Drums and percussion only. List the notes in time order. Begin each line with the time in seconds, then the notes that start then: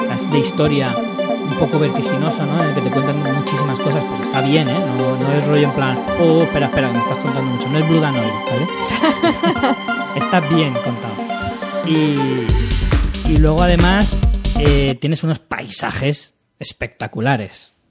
12.49 kick, closed hi-hat, crash
12.60 closed hi-hat
12.71 open hi-hat, ride
12.82 closed hi-hat
12.93 kick, snare, closed hi-hat
13.03 closed hi-hat
13.14 open hi-hat, ride
13.25 closed hi-hat
13.36 kick, closed hi-hat
13.47 closed hi-hat
13.58 open hi-hat, ride
13.69 closed hi-hat
13.79 kick, snare, closed hi-hat
13.90 closed hi-hat
14.01 open hi-hat, ride
14.12 closed hi-hat
14.23 kick, closed hi-hat
14.34 closed hi-hat
14.45 open hi-hat, ride
14.56 closed hi-hat
14.66 kick, snare, closed hi-hat
14.77 closed hi-hat
14.88 open hi-hat, ride